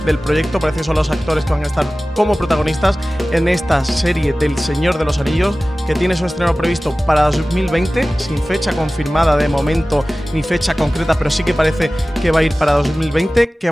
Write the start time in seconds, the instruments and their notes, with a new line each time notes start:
Already playing: analog synth pad G#3 D4 F4 C5
0.01 detuned saw bass A#1, tambourine
0.09 kick, closed hi-hat
0.26 detuned saw bass A#1, closed hi-hat, tambourine
0.35 closed hi-hat
0.44 snare, closed hi-hat, tambourine, high bongo
0.53 detuned saw bass A#1, snare, closed hi-hat
0.61 closed hi-hat, tambourine
0.78 closed hi-hat
0.87 detuned saw bass A#1
0.95 kick, closed hi-hat, tambourine
1.04 closed hi-hat, high bongo
1.13 detuned saw bass A#1, snare, closed hi-hat
1.22 kick, tambourine
1.30 open hi-hat, tambourine
1.39 detuned saw bass C2, tambourine, high bongo
1.47 analog synth pad A#3 D#4, synth pluck G5, kick, closed hi-hat
1.64 detuned saw bass C2, closed hi-hat, tambourine
1.73 closed hi-hat
1.82 synth pluck D#5, snare, closed hi-hat, tambourine, high bongo
1.91 detuned saw bass C2, closed hi-hat
1.99 closed hi-hat, tambourine
2.16 synth pluck A#4, closed hi-hat
2.25 detuned saw bass C2
2.33 kick, closed hi-hat, tambourine
2.42 snare, closed hi-hat
2.51 detuned saw bass C2, synth pluck G5, snare, closed hi-hat
2.60 kick, tambourine
2.68 open hi-hat, tambourine, high bongo
2.77 detuned saw bass C2, tambourine
2.85 synth pluck D#5, kick, closed hi-hat
3.02 detuned saw bass C2, closed hi-hat, tambourine
3.11 closed hi-hat
3.19 synth pluck A#4, snare, closed hi-hat, tambourine, high bongo
3.29 detuned saw bass C2, closed hi-hat
3.37 closed hi-hat, tambourine
3.54 synth pluck G5, closed hi-hat
3.63 detuned saw bass C2
3.71 kick, closed hi-hat, tambourine
3.80 closed hi-hat, high bongo
3.89 detuned saw bass C2, synth pluck D#5, snare, closed hi-hat
3.97 kick, tambourine
4.06 open hi-hat, tambourine
4.15 detuned saw bass C2, tambourine, high bongo
4.23 synth pluck A#4, kick, closed hi-hat
4.40 detuned saw bass C2, closed hi-hat, tambourine
4.49 closed hi-hat
4.58 synth pluck G5, snare, closed hi-hat, tambourine, high bongo
4.66 detuned saw bass C2, closed hi-hat
4.75 closed hi-hat, tambourine
4.92 synth pluck D#5, closed hi-hat
5.01 detuned saw bass C2
5.09 kick, closed hi-hat, tambourine
5.18 snare, closed hi-hat
5.26 detuned saw bass C2, synth pluck A#4, snare, closed hi-hat
5.35 kick, tambourine
5.43 open hi-hat, tambourine, high bongo
5.53 detuned saw bass C2, tambourine
5.61 synth pluck G5, kick, closed hi-hat
5.78 detuned saw bass C2, closed hi-hat, tambourine
5.87 closed hi-hat
5.95 synth pluck D#5, snare, closed hi-hat, tambourine, high bongo
6.04 detuned saw bass C2, closed hi-hat
6.13 closed hi-hat, tambourine
6.30 synth pluck A#4, closed hi-hat
6.39 detuned saw bass C2
6.47 kick, closed hi-hat, tambourine
6.56 closed hi-hat, high bongo
6.64 detuned saw bass A#1, synth pluck G5, snare, closed hi-hat
6.73 kick, tambourine
6.82 analog synth pad G#3 D4 G4 C5, open hi-hat, tambourine
6.90 detuned saw bass A#1, tambourine, high bongo
6.99 synth pluck D5, kick, closed hi-hat
7.16 detuned saw bass A#1, closed hi-hat, tambourine
7.25 closed hi-hat
7.33 synth pluck A#4, snare, closed hi-hat, tambourine, high bongo
7.42 detuned saw bass A#1, closed hi-hat
7.51 closed hi-hat, tambourine
7.68 synth pluck F5, closed hi-hat
7.77 detuned saw bass A#1
7.85 kick, closed hi-hat, tambourine
7.94 snare, closed hi-hat
8.02 detuned saw bass A#1, synth pluck D5, snare, closed hi-hat
8.11 kick, tambourine
8.20 open hi-hat, tambourine, high bongo
8.29 detuned saw bass A#1, tambourine
8.37 synth pluck A#4, kick, closed hi-hat
8.54 detuned saw bass A#1, closed hi-hat, tambourine
8.63 closed hi-hat
8.71 synth pluck F5, snare, closed hi-hat, tambourine, high bongo
8.80 detuned saw bass A#1, closed hi-hat
8.89 closed hi-hat, tambourine
9.06 synth pluck D5, closed hi-hat
9.15 detuned saw bass A#1
9.23 kick, closed hi-hat, tambourine
9.32 closed hi-hat, high bongo
9.40 detuned saw bass A#1, synth pluck A#4, snare, closed hi-hat
9.49 kick, tambourine
9.58 open hi-hat, tambourine
9.66 detuned saw bass G1, tambourine, high bongo
9.75 analog synth pad D#4 F4 B4, synth pluck F5, kick, closed hi-hat
9.92 detuned saw bass G1, closed hi-hat, tambourine
10.01 closed hi-hat
10.09 synth pluck D#5, snare, closed hi-hat, tambourine, high bongo
10.18 detuned saw bass G1, closed hi-hat
10.27 closed hi-hat, tambourine
10.44 synth pluck B4, closed hi-hat
10.53 detuned saw bass G1
10.61 kick, closed hi-hat, tambourine
10.70 snare, closed hi-hat
10.78 detuned saw bass G1, synth pluck F5, snare, closed hi-hat
10.87 kick, tambourine
10.95 open hi-hat, tambourine, high bongo
11.04 detuned saw bass G1, tambourine
11.13 synth pluck D#5, kick, closed hi-hat
11.30 detuned saw bass G1, closed hi-hat, tambourine
11.39 closed hi-hat
11.47 synth pluck B4, snare, closed hi-hat, tambourine, high bongo
11.56 detuned saw bass G1, snare, closed hi-hat
11.64 closed hi-hat, tambourine
11.82 synth pluck F5, closed hi-hat
11.91 detuned saw bass G1
11.99 synth pluck G5, kick, closed hi-hat, tambourine
12.08 closed hi-hat, high bongo
12.16 detuned saw bass G1, synth pluck D5, snare, closed hi-hat
12.25 kick, tambourine
12.33 open hi-hat, tambourine
12.42 detuned saw bass G1, tambourine, high bongo
12.50 analog synth pad A#3 D#4 C5, synth pluck G5, kick, closed hi-hat, crash
12.68 detuned saw bass C2, closed hi-hat, tambourine
12.77 closed hi-hat
12.85 synth pluck D#5, snare, closed hi-hat, high bongo
12.94 detuned saw bass C2, closed hi-hat
13.02 closed hi-hat, tambourine
13.11 tambourine
13.19 synth pluck A#4, closed hi-hat
13.29 detuned saw bass C2
13.37 kick, closed hi-hat, tambourine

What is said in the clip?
proyecto. Parece que son los actores que van a estar como protagonistas en esta serie del Señor de los Anillos, que tiene su estreno previsto para 2020, sin fecha confirmada de momento ni fecha concreta, pero sí que parece que va a ir para 2020, que